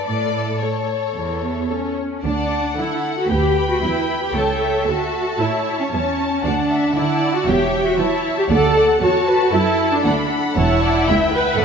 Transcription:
0.06 cello section A2, violin section A4 D5
0.60 viola section A3 A4, violin section C#5
1.16 cello section E2
1.70 viola section A3 C#4 A4
2.23 double bass section D2, cello section D2, viola section D4, violin section D5 F#5 A5
2.77 cello section D3, viola section E4, violin section A4 F#5
3.17 viola section F#4
3.29 cello section D2, double bass section D2, viola section G4, violin section B4 G5 B5
3.70 viola section F#4
3.82 cello section E2, viola section E4
4.22 viola section G4
4.34 double bass section C#2, cello section C#2, viola section A4, violin section C#5 A5
4.60 violin section E5
4.87 cello section D2, viola section F#4, violin section A4 A5
5.39 cello section A2, viola section E4, violin section C#5 E5
5.79 viola section C#4
5.91 cello section E2, viola section C#4, violin section A5
6.44 double bass section D2, cello section D2, viola section D4, violin section D5 F#5
6.69 violin section E5
6.96 cello section D3, viola section E4, violin section D5 F#5 A5
7.34 viola section F#4
7.47 double bass section E1, cello section E2, viola section G4, violin section C#5 E5 G5
7.86 viola section F#4
7.99 cello section E3, viola section E4, violin section C#5 A5
8.38 viola section G4
8.50 double bass section D2, cello section D2, viola section A4, violin section D5 F#5 A5
8.76 violin section D5
9.01 cello section E2, viola section F#4, violin section C#5 A5
9.27 violin section B4
9.52 cello section F#2, viola section E4, violin section A4 A5
9.92 viola section D4
10.03 cello section D2, viola section D4, violin section F#5 B5
10.30 violin section F#5
10.55 double bass section E1, cello section E2, viola section E4, violin section C#5 A5
10.82 violin section D5
11.07 cello section C#2, violin section E5 G5
11.33 viola section B4, violin section F#5
11.59 double bass section F#1, cello section F#2, viola section A4, violin section D5 F#5

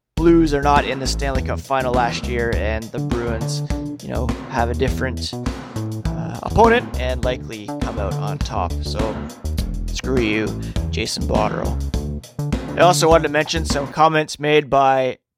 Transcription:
0.17 analog synth bass E1, kick, closed hi-hat
0.47 closed hi-hat
0.62 analog synth bass B1, closed hi-hat
0.76 kick, snare, clap
0.92 closed hi-hat
1.06 analog synth bass A1, closed hi-hat
1.21 closed hi-hat
1.35 analog synth bass E2, kick, closed hi-hat
1.64 closed hi-hat
1.80 analog synth bass D2, closed hi-hat
1.94 analog synth bass E2, kick, snare, clap
2.10 closed hi-hat
2.23 analog synth bass C#2, closed hi-hat
2.39 closed hi-hat
2.53 analog synth bass D2, kick, closed hi-hat
2.82 closed hi-hat
2.98 analog synth bass D3, closed hi-hat
3.12 kick, snare, clap
3.27 analog synth bass D2, closed hi-hat
3.41 analog synth bass D3, closed hi-hat
3.57 closed hi-hat
3.70 analog synth bass D3, kick, closed hi-hat
3.86 closed hi-hat
4.00 closed hi-hat
4.15 analog synth bass D2, closed hi-hat
4.29 kick, snare, clap
4.59 analog synth bass D#2, closed hi-hat
4.74 closed hi-hat
4.87 analog synth bass E2, kick, closed hi-hat
5.17 closed hi-hat
5.33 analog synth bass B2, closed hi-hat
5.46 kick, snare, clap
5.76 analog synth bass A2, closed hi-hat
5.92 closed hi-hat
6.05 analog synth bass E3, kick, closed hi-hat
6.35 closed hi-hat
6.50 analog synth bass E2, closed hi-hat
6.64 analog synth bass A2, kick, snare, clap
6.80 closed hi-hat
6.93 analog synth bass C#2, closed hi-hat
7.09 closed hi-hat
7.23 analog synth bass D2, kick, closed hi-hat
7.53 closed hi-hat
7.68 analog synth bass D3, closed hi-hat
7.82 kick, snare, clap
7.97 analog synth bass D2, closed hi-hat
8.11 analog synth bass D3, closed hi-hat
8.27 closed hi-hat
8.41 kick, closed hi-hat
8.56 analog synth bass E2
8.70 analog synth bass D2, closed hi-hat
8.85 analog synth bass D2, closed hi-hat
9.00 analog synth bass D3, kick, snare, clap
9.15 analog synth bass D2
9.30 closed hi-hat
9.44 analog synth bass D#2, closed hi-hat
9.59 analog synth bass E1, kick, closed hi-hat
9.74 closed hi-hat
9.88 closed hi-hat
10.03 analog synth bass B1, closed hi-hat
10.17 kick, snare, clap
10.33 closed hi-hat
10.47 analog synth bass A1, closed hi-hat
10.63 closed hi-hat
10.76 analog synth bass E2, kick, closed hi-hat
11.06 closed hi-hat
11.21 analog synth bass D2, closed hi-hat
11.35 analog synth bass E2, kick, snare, clap
11.64 analog synth bass C#2, closed hi-hat
11.80 closed hi-hat
11.94 analog synth bass D2, kick, closed hi-hat
12.24 closed hi-hat
12.39 analog synth bass D3, closed hi-hat
12.53 kick, snare, clap
12.68 analog synth bass D2, closed hi-hat
12.82 analog synth bass D3, closed hi-hat
12.98 closed hi-hat
13.11 analog synth bass D3, kick, closed hi-hat
13.27 closed hi-hat
13.41 closed hi-hat
13.56 analog synth bass D2, closed hi-hat
13.70 kick, snare, clap
13.86 closed hi-hat

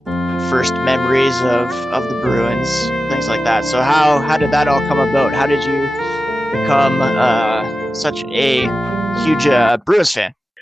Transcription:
0.06 grand piano F2, oboe F4
0.33 grand piano F3
0.61 grand piano A3
0.88 grand piano C4
1.15 grand piano F4
1.42 grand piano C4
1.70 grand piano F4, oboe D5
1.98 grand piano A3
2.26 grand piano C2, oboe C5
2.53 grand piano E3
2.81 grand piano A#3
3.09 grand piano D4
3.34 grand piano E4
3.61 grand piano D4
3.87 grand piano E4, oboe A4
4.14 grand piano A#3
4.41 grand piano D2
4.67 grand piano F3
4.94 grand piano A3
5.20 grand piano D4
5.47 grand piano F4
5.72 grand piano A4
5.99 grand piano F4, oboe A#4
6.28 grand piano A3
6.53 grand piano A2, oboe C5
6.77 grand piano F3
7.04 grand piano A3
7.30 grand piano D4
7.55 grand piano F4
7.82 grand piano A4
8.08 grand piano F4
8.35 grand piano A3
8.57 grand piano A#1, oboe G4
8.64 oboe F4
8.89 grand piano G3
9.16 grand piano A#3
9.44 grand piano D4

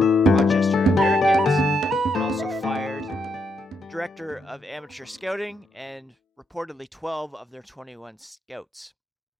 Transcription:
Already playing: kora A2 B4 C5
0.01 kora E5
0.26 kora G2, djembe bass
0.38 djembe slap
0.50 kora D5
0.73 kora A4
0.86 djembe slap, djembe tone, djembe bass
0.97 kora G3, flute B5
1.02 flute A5
1.10 djembe slap
1.21 kora D5, flute G5
1.34 flute B5, djembe slap
1.44 kora D3, flute A5
1.58 djembe slap, djembe tone
1.83 djembe slap
1.91 kora B4, flute B5, djembe slap
2.05 djembe bass
2.14 kora A2 C5, flute A5, djembe slap
2.30 djembe slap, djembe tone
2.39 flute E5
2.44 flute F#5
2.51 flute E5
2.61 kora A2, flute G5
2.75 djembe slap
2.86 kora E5, flute A5, djembe slap
3.00 djembe tone
3.08 kora G2, flute G5
3.12 djembe slap, djembe bass
3.24 djembe slap
3.34 kora D5
3.48 djembe slap
3.58 kora A4
3.71 djembe slap, djembe tone, djembe bass
3.82 kora G3, djembe slap
4.05 kora D5
4.19 djembe slap
4.30 kora D3, djembe bass
4.42 djembe slap, djembe tone
4.66 djembe slap
4.78 kora B4
4.90 djembe bass
5.02 kora A2 C5
5.14 djembe slap, djembe tone
5.26 djembe slap
5.48 kora A2, djembe bass
5.62 djembe slap
5.73 kora E5
5.85 djembe tone

